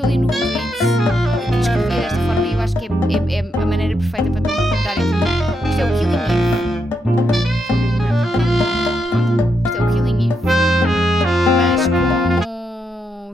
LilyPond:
<<
  \new Staff \with { instrumentName = "Trumpet" } { \time 4/4 \key f \dorian \tempo 4 = 116 r1 | r1 | r1 | r1 |
r1 | c''8. aes'8. f'4 ees'16 f'8. f'16 aes'16 | }
  \new Staff \with { instrumentName = "Tenor saxophone" } { \time 4/4 \key f \dorian r8 d''8 c''16 b'16 bes'16 aes'16 f'16 d'16 c'16 b16 bes16 aes16 f16 ees16 | f4 r2. | r8 ees''8 c''16 c''16 bes'16 aes'16 f'16 ees'16 c'16 c'16 bes16 aes16 f16 ees16 | f4 r4 d''16 c''4 aes'16 d'16 f'16 |
f'2 r2 | r1 | }
  \new Staff \with { instrumentName = "Kora" } { \time 4/4 \key f \dorian c'8 ees'16 f'16 ees'8 f'8 d'8 f'8 r8. d'16 | r8 f'8 r16 ees'8 c'16 d'8 r16 c'8 r8. | c'8 ees'16 f'16 ees'8 f'8 ees'8 f'8 r8. d'16 | r8 f'8 r16 d'8 c'16 d'8 r16 c'8 r8. |
c'8 ees'16 r16 ees'8 f'8 d'8 f'8 r8. d'16 | r8. c'8 r16 d'8 c'8 r16 f'8 ees'8 c'16 | }
  \new Staff \with { instrumentName = "Tine electric piano" } { \time 4/4 \key f \dorian << { r1 | r1 | r1 | r1 |
r2 r8 f''8 d''4 | r1 | } \\ { <aes c' d' f'>8. r8. <aes c' d' f'>8 r8. <aes c' d' f'>8 r8. | <aes c' ees' g'>8. r8. <aes c' ees' g'>8 r8. <aes c' ees' aes'>8 r8. | <aes c' ees' g'>8. r8. <aes c' ees' g'>8 r8. <aes c' ees' aes'>8 r8. | <aes c' d' f'>8. r8. <aes c' d' f'>8 r8. <aes c' d' g'>8 r8. |
<aes c' d' f'>8. r8. <aes c' d' f'>8 r8. <aes c' d' aes'>8 r8. | <aes c' ees' g'>4 r2. | } >> }
  \new Staff \with { instrumentName = "Alto saxophone" } { \clef bass \time 4/4 \key f \dorian r1 | r1 | r1 | r1 |
r1 | c'8. aes8. f4 ees16 f8. f16 aes16 | }
  \new Staff \with { instrumentName = "Fingered electric bass" } { \clef bass \time 4/4 \key f \dorian bes,,8 r16 d,8 r16 bes,8 bes,,8 r16 bes,,8. c,16 r16 | f,,8 r16 aes,,8 r16 f,8 f,,8 r16 f,,8. f,16 r16 | f,,8 r16 aes,,8 r16 f,8 f,,8 r16 f,,8. f,16 r16 | bes,,8 r16 d,8 r16 bes,8 bes,,8 r16 bes,,8. bes,16 r16 |
bes,,8 r16 d,8 r16 bes,8 bes,,8 r16 bes,,8. bes,16 r16 | f,4 f,4. r16 f,16 c,16 r16 f,8 | }
>>